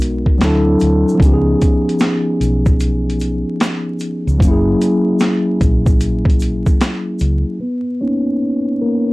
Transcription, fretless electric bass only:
0.00 0.23 B1 medium
0.42 0.75 D2 medium
0.82 1.03 D2 medium
1.20 1.54 C#2 medium
2.40 3.42 B1 medium
4.27 4.39 C#2 medium
4.40 4.74 F#1 medium
5.61 6.63 A#1 medium
7.21 7.43 C#2 medium

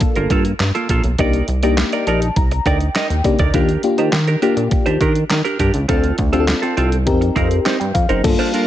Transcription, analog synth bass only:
0.16 0.28 G1 loud
0.30 0.54 G2 loud
0.60 0.72 G2 loud
0.89 1.01 A#1 medium
1.04 1.16 B1 medium
1.19 1.42 C2 loud
1.48 1.83 C2 loud
2.07 2.30 A#1 medium
2.37 2.60 C2 medium
2.66 2.89 D2 loud
3.10 3.22 D#2 medium
3.25 3.36 C#2 medium
3.39 3.51 D2 medium
3.54 3.77 D#2 loud
3.98 4.10 D#3 medium
4.12 4.36 D#3 loud
4.57 4.68 A#2 loud
4.86 4.98 D#2 medium
5.01 5.24 D#3 loud
5.30 5.42 D#3 loud
5.59 5.71 G2 medium
5.74 5.86 C#2 loud
5.89 6.13 D2 loud
6.18 6.54 D2 loud
6.77 7.08 C2 medium
7.07 7.30 F2 medium
7.36 7.60 F2 loud
7.80 7.92 G2 loud
7.95 8.07 F2 medium
8.10 8.22 F#1 medium
8.24 8.36 G1 loud

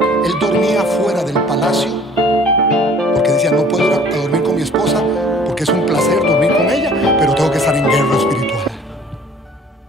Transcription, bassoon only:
0.01 0.23 D3 medium
0.43 0.49 D3 soft
0.56 0.77 D3 medium
0.83 1.25 F3 medium
1.36 1.48 D3 medium
1.63 1.85 C#3 medium
2.18 2.39 D3 medium
2.59 2.65 D3 soft
2.72 2.93 D3 medium
2.98 3.41 F3 loud
3.53 3.64 D3 loud
3.80 4.01 C#3 medium
4.33 4.55 D3 medium
4.76 4.82 D3 soft
4.88 5.09 D3 medium
5.15 5.58 F3 medium
5.69 5.93 F2 medium
5.96 6.20 G2 medium
6.24 6.48 A2 medium
6.49 6.71 A2 medium
6.91 6.97 A2 soft
7.03 7.25 A2 medium
7.30 7.73 C#3 loud
7.85 7.96 A2 medium
8.11 8.33 G2 medium

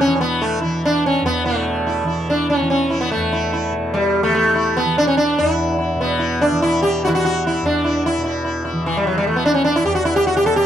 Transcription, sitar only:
0.01 0.14 C#4 medium
0.15 0.20 C#4 medium
0.21 0.42 B3 medium
0.42 0.61 A3 medium
0.61 0.81 E4 soft
0.85 1.06 D4 medium
1.06 1.25 C#4 medium
1.26 1.45 B3 medium
1.45 2.04 A3 medium
1.45 1.64 E4 soft
1.87 2.06 E4 soft
2.07 2.27 E4 soft
2.30 2.49 D4 medium
2.50 2.69 C#4 medium
2.70 3.00 C#4 medium
2.90 3.10 E4 soft
3.01 3.11 B3 medium
3.12 3.97 A3 medium
3.33 3.52 E4 soft
3.53 3.72 E4 soft
3.94 4.23 G3 medium
4.23 4.33 A3 medium
4.35 4.77 A3 medium
4.56 4.75 E4 soft
4.77 4.98 B3 medium
4.98 5.07 D4 medium
5.07 5.17 C#4 medium
5.17 5.39 D4 medium
5.39 5.76 E4 medium
5.78 5.98 E4 soft
6.01 6.42 B3 medium
6.19 6.38 E4 soft
6.41 6.62 D4 medium
6.62 6.82 E4 medium
6.83 7.03 G4 medium
7.05 7.12 E4 medium
7.05 7.08 F#4 medium
7.15 7.24 F#4 medium
7.25 7.42 F#4 medium
7.47 7.63 E4 medium
7.66 8.05 D4 medium
7.84 8.02 E4 soft
8.06 8.23 E4 medium
8.24 8.42 E4 soft
8.45 8.62 E4 soft
8.65 8.83 E4 soft
8.86 8.95 E3 medium
8.97 9.05 G3 medium
9.07 9.15 F#3 medium
9.18 9.26 G3 medium
9.27 9.35 A3 medium
9.36 9.45 B3 medium
9.46 9.54 D4 medium
9.54 9.63 C#4 medium
9.65 9.74 D4 medium
9.76 9.85 E4 medium
9.86 9.94 G4 medium
9.95 10.04 F#4 medium
10.05 10.15 E4 medium
10.16 10.25 G4 medium
10.27 10.35 F#4 medium
10.37 10.45 G4 medium
10.46 10.55 A4 medium
10.56 10.65 G4 medium

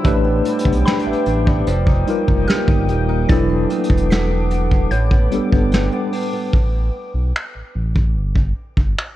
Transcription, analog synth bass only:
0.05 0.42 A1 loud
0.65 0.84 B1 loud
1.06 1.15 A1 soft
1.27 1.64 A1 loud
1.67 2.04 F1 loud
2.28 2.47 F1 medium
2.68 2.90 G1 medium
2.89 3.26 D#1 loud
3.29 3.66 E1 loud
3.90 4.87 E1 medium
4.91 5.28 A1 loud
5.32 5.40 G1 soft
5.53 5.89 G1 medium
6.53 6.91 A1 loud
7.14 7.33 B1 medium
7.55 7.63 A1 soft
7.75 8.17 A1 medium
8.16 8.53 G1 medium
8.77 8.95 G1 medium

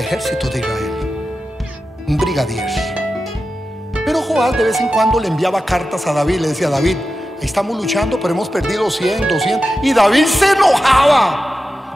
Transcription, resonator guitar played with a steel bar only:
0.06 0.25 E5 medium
0.25 0.43 C5 medium
0.44 0.63 C5 medium
0.63 1.77 A4 loud
2.19 2.57 B5 medium
2.58 2.77 F#5 medium
2.77 2.95 E5 medium
2.96 3.35 E5 medium
3.95 4.33 A4 medium
4.36 4.54 B4 medium
4.53 4.72 C#5 medium
4.74 4.92 F#5 medium
4.93 6.63 A5 medium
8.64 9.00 A4 medium
9.02 9.20 B4 medium
9.22 9.40 C#5 medium
9.41 9.59 F#5 medium
9.62 11.31 A5 medium

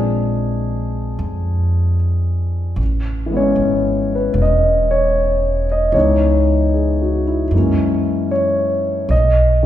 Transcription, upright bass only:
0.00 1.15 A#1 medium
1.19 2.73 F2 medium
2.76 3.52 A1 medium
3.56 4.31 G#1 medium
4.34 5.89 E1 medium
5.92 7.48 C#2 medium
7.51 9.07 F#2 medium
9.09 9.65 B1 medium

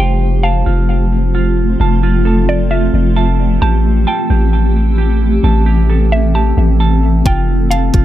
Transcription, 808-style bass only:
0.00 0.64 F1 loud
0.67 1.76 F1 loud
1.80 2.90 F1 loud
2.94 3.59 F1 loud
3.62 4.06 A1 loud
4.30 5.40 A1 loud
5.44 6.53 A1 loud
6.57 7.23 A1 loud
7.26 7.91 F1 loud
7.94 8.04 F1 loud

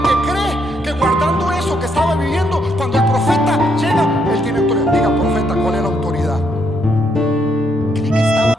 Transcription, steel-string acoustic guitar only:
0.00 0.69 D2 medium
0.00 0.98 A3 soft
0.00 0.99 D4 soft
0.00 0.99 F4 soft
0.70 1.02 D2 soft
1.02 1.97 E2 medium
1.02 2.92 E3 soft
1.02 1.35 G3 medium
1.02 1.36 G4 medium
1.35 3.26 G3 soft
1.35 1.66 G4 soft
1.67 2.92 G4 medium
1.98 2.30 E2 soft
2.30 2.62 F2 medium
2.62 2.95 G2 soft
2.93 3.91 A2 medium
2.93 3.27 E4 medium
3.27 3.92 G3 soft
3.27 3.89 D4 medium
3.27 3.58 E4 medium
3.60 3.92 E4 medium
3.92 4.89 A2 medium
3.92 4.85 E3 soft
3.92 4.24 G3 soft
3.92 4.24 C#4 soft
3.92 4.25 G4 medium
4.25 4.89 G3 medium
4.25 4.86 C#4 soft
4.25 4.57 G4 medium
4.58 4.86 G4 medium
4.91 5.87 D2 medium
4.91 8.54 D3 medium
4.91 5.21 A3 soft
4.91 5.22 D4 medium
4.91 5.23 F4 medium
5.23 6.79 A3 medium
5.23 6.80 D4 soft
5.23 5.55 F4 soft
5.56 6.80 F4 medium
5.87 6.18 E2 soft
6.19 6.51 F2 medium
6.52 6.83 G2 soft
6.83 8.12 A2 medium
7.15 8.54 A3 medium
7.15 8.54 D4 soft
7.15 8.54 E4 soft
7.81 8.12 G2 soft
8.13 8.44 A2 medium
8.44 8.54 A#2 medium

